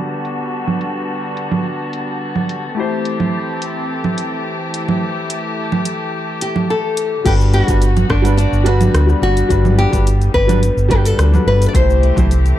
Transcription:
Already playing: string section D3 G3 B3 F#4, grand piano G3 D4 F#4 B4, synth texture A5
0.25 closed hi-hat
0.68 low conga
0.81 closed hi-hat
1.37 closed hi-hat
1.51 low conga
1.93 closed hi-hat
2.36 low conga
2.49 closed hi-hat
2.75 string section E3 A3 C4 G4, grand piano A3 E4 G4
2.80 grand piano C5
3.05 closed hi-hat
3.20 low conga
3.62 closed hi-hat
4.04 low conga
4.18 closed hi-hat
4.74 closed hi-hat
4.88 low conga
5.30 closed hi-hat
5.72 low conga
5.85 closed hi-hat
6.41 nylon-string guitar G4, closed hi-hat
6.56 low conga
6.70 nylon-string guitar A4
6.97 closed hi-hat
7.24 fingered electric bass G1, string section D3 G3 B3 F#4, grand piano G3 D4 F#4 B4, nylon-string guitar G4, kick, closed hi-hat, crash, shaker
7.41 shaker
7.53 nylon-string guitar F#4, closed hi-hat
7.67 fingered electric bass G1, grand piano G3 D4 F#4 B4, kick, closed hi-hat, shaker
7.82 closed hi-hat, shaker
7.97 closed hi-hat, low conga, shaker
8.10 fingered electric bass G1, nylon-string guitar D4, kick, cross-stick
8.22 grand piano G3 D4 F#4 B4, closed hi-hat, shaker
8.37 nylon-string guitar D4, closed hi-hat, shaker
8.52 fingered electric bass G1, shaker
8.64 grand piano G3 D4 F#4 B4, nylon-string guitar F#4, closed hi-hat
8.81 closed hi-hat, low conga, shaker
8.94 fingered electric bass D2, cross-stick, closed hi-hat, shaker
9.07 grand piano G3 D4 F#4 B4, shaker
9.21 fingered electric bass G1, nylon-string guitar F#4
9.37 closed hi-hat, shaker
9.49 fingered electric bass G1, grand piano G3 D4 F#4 B4, kick, closed hi-hat, shaker
9.65 low conga, shaker
9.78 nylon-string guitar G4, closed hi-hat
9.91 fingered electric bass G1, grand piano G3 D4 F#4 B4, kick, closed hi-hat, shaker
10.07 closed hi-hat, shaker
10.22 closed hi-hat, shaker
10.34 fingered electric bass G1, nylon-string guitar B4, kick
10.47 grand piano G3 D4 F#4 B4, closed hi-hat, low conga, shaker
10.63 closed hi-hat, shaker
10.77 fingered electric bass G1, shaker
10.89 grand piano G3 D4 F#4 B4, nylon-string guitar G4, kick, closed hi-hat
11.05 nylon-string guitar A4, closed hi-hat, shaker
11.18 fingered electric bass D2, cross-stick, closed hi-hat, shaker
11.32 grand piano G3 D4 F#4 B4, low conga, shaker
11.46 fingered electric bass G1, nylon-string guitar B4
11.62 closed hi-hat, shaker
11.68 nylon-string guitar D5
11.73 fingered electric bass C2, string section E3 A3 C4 G4, grand piano A3 E4 G4 C5, nylon-string guitar C5, kick, closed hi-hat, shaker
11.90 shaker
12.03 closed hi-hat
12.16 fingered electric bass C2, grand piano A3 E4 G4 C5, kick, closed hi-hat, low conga, shaker
12.31 closed hi-hat, shaker
12.46 closed hi-hat, shaker

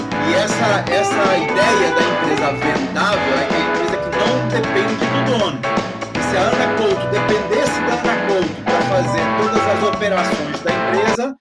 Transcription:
Already playing: upright bass A1
0.00 muted overdriven electric guitar stroke
0.11 upright bass G#1, overdriven electric guitar E3 B3 D4 G#4, kick, closed hi-hat
0.35 muted overdriven electric guitar stroke, closed hi-hat
0.49 upright bass B1, overdriven electric guitar E3 B3 D4 G#4, snare, closed hi-hat
0.74 muted overdriven electric guitar stroke, closed hi-hat
0.87 upright bass A1, muted overdriven electric guitar stroke, kick, closed hi-hat
0.92 clean electric guitar G4
1.10 overdriven electric guitar A3 E4 G4 C#5, grand piano B3 C#4 E4 G4, closed hi-hat
1.16 clean electric guitar A4
1.24 upright bass C#2, muted overdriven electric guitar stroke, snare, closed hi-hat
1.30 clean electric guitar G4
1.41 clean electric guitar A4
1.49 grand piano B3 D4 F#4 B4, muted overdriven electric guitar stroke, closed hi-hat
1.55 clean electric guitar B4
1.62 upright bass E2, overdriven electric guitar E3 B3 D4 G#4, kick, closed hi-hat
1.67 clean electric guitar B4
1.80 clean electric guitar G4
1.86 muted overdriven electric guitar stroke, closed hi-hat
1.92 clean electric guitar B4
1.99 upright bass A1, overdriven electric guitar E3 B3 D4 G#4, snare, closed hi-hat
2.05 clean electric guitar D5
2.18 clean electric guitar B4
2.24 grand piano C#4 D#4 F#4 A4, muted overdriven electric guitar stroke, closed hi-hat
2.31 clean electric guitar A4
2.37 upright bass B1, muted overdriven electric guitar stroke, kick, closed hi-hat
2.62 overdriven electric guitar B2 A3 D#4 F#4, grand piano C#4 D#4 F#4 A4, closed hi-hat
2.75 upright bass F#2, muted overdriven electric guitar stroke, snare, closed hi-hat
2.99 muted overdriven electric guitar stroke, closed hi-hat
3.12 upright bass E2, overdriven electric guitar E3 B3 D4 G#4, kick, crash
3.36 grand piano D#5, muted overdriven electric guitar stroke, closed hi-hat
3.41 grand piano G#4 E5
3.50 upright bass D2, overdriven electric guitar E3 B3 D4 G#4, snare, closed hi-hat
3.54 grand piano G#4 E5
3.75 muted overdriven electric guitar stroke, snare, closed hi-hat
3.79 grand piano G#4 E5
3.88 upright bass C#2, muted overdriven electric guitar stroke, kick, closed hi-hat
3.93 grand piano B4 D5
4.12 overdriven electric guitar E3 B3 D4 G#4, grand piano B4 D5, closed hi-hat
4.26 upright bass B1, muted overdriven electric guitar stroke, snare, closed hi-hat
4.30 grand piano B4 D5
4.50 muted overdriven electric guitar stroke, closed hi-hat
4.55 grand piano C#4 A4
4.63 upright bass A1, overdriven electric guitar A3 E4 G4 C#5, kick, closed hi-hat
4.88 muted overdriven electric guitar stroke, snare, closed hi-hat
5.01 upright bass B1, overdriven electric guitar A3 E4 G4 C#5, snare, closed hi-hat
5.26 muted overdriven electric guitar stroke, closed hi-hat
5.39 upright bass C#2, muted overdriven electric guitar stroke, kick, closed hi-hat
5.63 overdriven electric guitar A3 E4 G4 C#5, closed hi-hat
5.77 upright bass A1, muted overdriven electric guitar stroke, snare, closed hi-hat
6.01 muted overdriven electric guitar stroke, closed hi-hat
6.15 upright bass E1, overdriven electric guitar E3 B3 D4 G#4, kick, snare, closed hi-hat
6.39 muted overdriven electric guitar stroke, snare, closed hi-hat
6.44 grand piano G#4 E5
6.52 upright bass G#1, overdriven electric guitar E3 B3 D4 G#4, snare, closed hi-hat
6.58 grand piano G#4 E5
6.77 grand piano G#4, muted overdriven electric guitar stroke, closed hi-hat
6.82 grand piano E5
6.90 upright bass B1, muted overdriven electric guitar stroke, kick, closed hi-hat
6.96 grand piano B4 D5
7.15 overdriven electric guitar E3 B3 D4 G#4, grand piano B4 D5, closed hi-hat
7.28 upright bass D2, grand piano B4 D5, muted overdriven electric guitar stroke, snare, closed hi-hat
7.53 grand piano D4 B4, muted overdriven electric guitar stroke, closed hi-hat
7.66 upright bass E2, overdriven electric guitar E3 B3 D4 G#4, kick, closed hi-hat
7.91 muted overdriven electric guitar stroke, snare, closed hi-hat
8.04 upright bass F#2, overdriven electric guitar E3 B3 D4 G#4, snare, closed hi-hat
8.29 muted overdriven electric guitar stroke, snare, closed hi-hat
8.42 upright bass G#2, muted overdriven electric guitar stroke, kick, snare
8.67 overdriven electric guitar E3 B3 D4 G#4, grand piano B4 G5, snare
8.80 upright bass B2, grand piano B4 G5, muted overdriven electric guitar stroke, snare
8.92 floor tom
9.05 grand piano D5 B5, muted overdriven electric guitar stroke, floor tom
9.18 upright bass A2, overdriven electric guitar A3 E4 G4 C#5, grand piano G5 B5, kick, snare, closed hi-hat
9.42 grand piano G5, muted overdriven electric guitar stroke, snare, closed hi-hat
9.46 grand piano E6
9.55 upright bass G2, overdriven electric guitar A3 E4 G4 C#5, grand piano G5 E6, snare, closed hi-hat
9.80 grand piano E5 C#6, muted overdriven electric guitar stroke, closed hi-hat
9.93 upright bass F#2, muted overdriven electric guitar stroke, kick, closed hi-hat
10.17 overdriven electric guitar A3 E4 G4 C#5, closed hi-hat
10.30 upright bass E2, muted overdriven electric guitar stroke, snare, closed hi-hat
10.54 muted overdriven electric guitar stroke, closed hi-hat
10.68 upright bass A1, overdriven electric guitar A3 E4 G4 C5, kick, snare, closed hi-hat
10.92 grand piano G#5, muted overdriven electric guitar stroke, closed hi-hat
10.96 grand piano C5 A5
11.06 upright bass B1, overdriven electric guitar A3 E4 G4 C5, grand piano D5, snare, closed hi-hat
11.10 grand piano B5

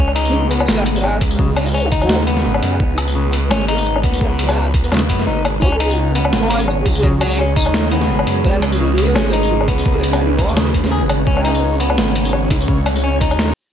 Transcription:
Already playing: detuned saw bass C#2, synth drone C#3 G#3 B4, clean electric guitar C#4
0.08 low woodblock
0.15 clean electric guitar D#4, closed hi-hat
0.25 tambourine
0.51 clean electric guitar B3, closed hi-hat
0.60 low woodblock
0.68 detuned saw bass G#1, snare, closed hi-hat
0.86 closed hi-hat
0.96 tambourine
1.04 low woodblock
1.21 detuned saw bass C#2, kick, closed hi-hat
1.31 tambourine
1.39 detuned saw bass C#2, clean electric guitar C#3, kick
1.56 closed hi-hat, low woodblock
1.66 tambourine
1.68 tambourine
1.71 clean electric guitar C#4, tambourine
1.74 tambourine
1.77 tambourine
1.80 tambourine
1.92 clean electric guitar D#4, kick, closed hi-hat
2.01 detuned saw bass D#2, tambourine, low woodblock
2.09 snare, closed hi-hat
2.27 clean electric guitar B3, closed hi-hat
2.37 snare
2.45 detuned saw bass G#1
2.54 low woodblock
2.62 detuned saw bass F#2, closed hi-hat
2.80 detuned saw bass C#2, kick
2.98 closed hi-hat, low woodblock
3.07 tambourine
3.15 clean electric guitar C#3
3.33 closed hi-hat
3.51 detuned saw bass G#1, clean electric guitar C#4, snare, closed hi-hat, low woodblock
3.68 clean electric guitar D#4, closed hi-hat
3.78 tambourine
3.96 low woodblock
4.03 detuned saw bass C#2, clean electric guitar B3, kick, closed hi-hat
4.13 tambourine
4.21 detuned saw bass C#2, kick
4.39 closed hi-hat
4.49 tambourine, low woodblock
4.74 kick, closed hi-hat
4.84 detuned saw bass D#2, tambourine
4.92 clean electric guitar C#3, snare, closed hi-hat, low woodblock
4.94 snare
4.97 snare
4.99 snare
5.09 detuned saw bass F#2, clean electric guitar B3, kick, closed hi-hat
5.19 snare
5.27 detuned saw bass G#1, clean electric guitar D#4
5.45 closed hi-hat, low woodblock
5.62 detuned saw bass C#2, clean electric guitar C#4, synth texture C#4 C#5, synth drone G#4, kick
5.72 low woodblock
5.80 clean electric guitar D#4, closed hi-hat
5.90 tambourine
6.15 clean electric guitar B3, closed hi-hat
6.25 low woodblock
6.33 detuned saw bass G#1, snare, closed hi-hat
6.50 closed hi-hat
6.60 tambourine
6.68 low woodblock
6.86 detuned saw bass C#2, kick, closed hi-hat
6.95 tambourine
7.03 detuned saw bass C#2, clean electric guitar C#3, kick
7.21 closed hi-hat, low woodblock
7.31 tambourine
7.39 clean electric guitar C#4
7.56 clean electric guitar D#4, kick, closed hi-hat
7.66 detuned saw bass D#2, tambourine, low woodblock
7.74 snare, closed hi-hat
7.91 clean electric guitar B3, closed hi-hat
8.01 snare
8.09 detuned saw bass G#1
8.19 low woodblock
8.27 detuned saw bass F#2, closed hi-hat
8.45 detuned saw bass C#2, synth texture B4, kick
8.62 closed hi-hat, low woodblock
8.72 tambourine
8.80 clean electric guitar C#3
8.98 closed hi-hat
9.15 detuned saw bass G#1, clean electric guitar C#4, snare, closed hi-hat, low woodblock
9.33 clean electric guitar D#4, closed hi-hat
9.43 tambourine
9.61 low woodblock
9.68 detuned saw bass C#2, clean electric guitar B3, kick, closed hi-hat
9.78 tambourine
9.86 detuned saw bass C#2, kick
10.03 closed hi-hat
10.13 tambourine, low woodblock
10.39 kick, closed hi-hat
10.48 detuned saw bass D#2, tambourine
10.56 clean electric guitar C#3, snare, closed hi-hat, low woodblock
10.74 kick, closed hi-hat
10.84 snare
10.92 clean electric guitar G#4
11.01 detuned saw bass G#1
11.09 closed hi-hat, low woodblock
11.27 detuned saw bass C#2, clean electric guitar C#4, synth texture C#5, kick
11.37 low woodblock
11.44 clean electric guitar D#4, closed hi-hat
11.55 tambourine
11.80 clean electric guitar B3, closed hi-hat
11.90 low woodblock
11.97 detuned saw bass G#1, snare, closed hi-hat
12.15 closed hi-hat
12.25 tambourine
12.33 low woodblock
12.50 detuned saw bass C#2, kick, closed hi-hat
12.61 tambourine
12.68 detuned saw bass C#2, clean electric guitar C#3, kick
12.86 closed hi-hat, low woodblock
12.96 tambourine
13.04 clean electric guitar C#4
13.21 clean electric guitar D#4, kick, closed hi-hat
13.31 detuned saw bass D#2, tambourine, low woodblock
13.39 snare, closed hi-hat

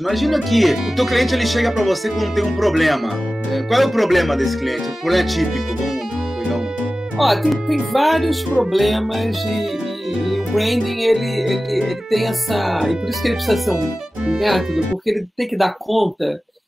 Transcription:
0.08 bass clarinet D2, steel-string acoustic guitar G3 B3 E4 G4
0.28 clarinet C5
0.42 bass clarinet G2, steel-string acoustic guitar G3 B3 E4 G4, clarinet E5
0.62 violin E4, clarinet F5
0.75 bass clarinet F#2, steel-string acoustic guitar G3 B3 E4 G4, violin F4, clarinet F#5
0.96 violin F#4
1.09 bass clarinet E2, steel-string acoustic guitar E3 G3 B3 D4 E4 G4 B4, clarinet A4
1.29 violin E4
1.42 steel-string acoustic guitar E3 G3 B3 D4 E4 G4 B4, violin D4
1.76 steel-string acoustic guitar E3 G3 B3 D4 E4 G4 B4, violin B3
1.98 violin E4
2.08 bass clarinet E2, steel-string acoustic guitar E3 B3 D4 G#4 B4, clarinet G#4
2.43 steel-string acoustic guitar E3 B3 D4 G#4 B4, clarinet F#4
2.75 steel-string acoustic guitar E3 B3 D4 G#4 B4, clarinet G#4
3.09 bass clarinet A2, steel-string acoustic guitar E3 G3 C4 E4 A4, clarinet A4
3.44 steel-string acoustic guitar E3 G3 C4 E4 A4
3.78 steel-string acoustic guitar E3 G3 C4 E4 A4, clarinet C5
4.09 bass clarinet D#2, steel-string acoustic guitar D#3 A#3 C#4 G4 A#4, clarinet A#4
4.44 steel-string acoustic guitar D#3 A#3 C#4 G4 A#4
4.65 violin D#4
4.78 steel-string acoustic guitar D#3 A#3 C#4 G4 A#4, violin F4
5.00 violin F#4
5.09 bass clarinet D2, steel-string acoustic guitar D3 F#3 A3 C#4 F#4 A4, clarinet A4
5.34 violin E4
5.43 steel-string acoustic guitar D3 F#3 A3 C#4 F#4 A4
5.47 violin B4
5.67 violin B4
5.76 steel-string acoustic guitar D3 F#3 A3 C#4 F#4 A4, violin A4
6.01 violin G#4
6.09 bass clarinet E2, steel-string acoustic guitar E3 B3 D4 G#4 B4, clarinet B4
6.43 bass clarinet F#2, steel-string acoustic guitar E3 B3 D4 G#4 B4
6.77 bass clarinet G#2, steel-string acoustic guitar E3 B3 D4 G#4 B4
7.10 bass clarinet A2, steel-string acoustic guitar C#3 E3 G#3 A3 C#4 E4 G#4 A4, clarinet A4
7.43 steel-string acoustic guitar C#3 E3 G#3 A3 C#4 E4 G#4 A4, clarinet G#4
7.78 steel-string acoustic guitar C#3 E3 G#3 A3 C#4 E4 G#4 A4
8.10 bass clarinet F2, steel-string acoustic guitar F3 C4 D#4 A4, clarinet A4
8.45 steel-string acoustic guitar F3 C4 D#4 A4, clarinet F4
8.65 clarinet G4
8.78 bass clarinet D2, steel-string acoustic guitar D3 A3 C4 F#4 A4, clarinet F#4
9.11 bass clarinet G2, steel-string acoustic guitar G3 B3 E4 G4, clarinet E4, violin G5
9.34 violin E5
9.46 steel-string acoustic guitar G3 B3 E4 G4
9.68 violin D5
9.79 steel-string acoustic guitar G3 B3 E4 G4
10.03 violin C5
10.12 bass clarinet G2, steel-string acoustic guitar D3 F3 B3 D4 G4, clarinet G4, violin B4
10.46 steel-string acoustic guitar D3 F3 B3 D4 G4, clarinet A4
10.80 steel-string acoustic guitar D3 F3 B3 D4 G4, clarinet G4
11.12 bass clarinet C3, steel-string acoustic guitar C3 G3 B3 E4 G4, clarinet B4
11.46 steel-string acoustic guitar C3 G3 B3 E4 G4
11.80 steel-string acoustic guitar C3 G3 B3 E4 G4, clarinet C5
12.00 clarinet A4
12.13 bass clarinet B2, steel-string acoustic guitar B2 F#3 A3 D#4 F#4 B4, clarinet A4
12.46 bass clarinet G2, steel-string acoustic guitar B2 F#3 A3 D#4 F#4 B4
12.79 bass clarinet F#2, steel-string acoustic guitar B2 F#3 A3 D#4 F#4 B4, clarinet B4
13.12 bass clarinet E2, steel-string acoustic guitar E3 G3 B3 D4 E4 G4 B4, clarinet D5, violin B5
13.34 violin G5
13.47 steel-string acoustic guitar E3 G3 B3 D4 E4 G4 B4, clarinet B4
13.67 violin E5
13.81 steel-string acoustic guitar E3 G3 B3 D4 E4 G4 B4
14.00 violin D5
14.13 bass clarinet D2, steel-string acoustic guitar D3 A3 C4 F#4 A4, clarinet A4, violin C5
14.48 bass clarinet E2, steel-string acoustic guitar D3 A3 C4 F#4 A4, clarinet F#4
14.81 bass clarinet F#2, steel-string acoustic guitar D3 A3 C4 F#4 A4, clarinet A4

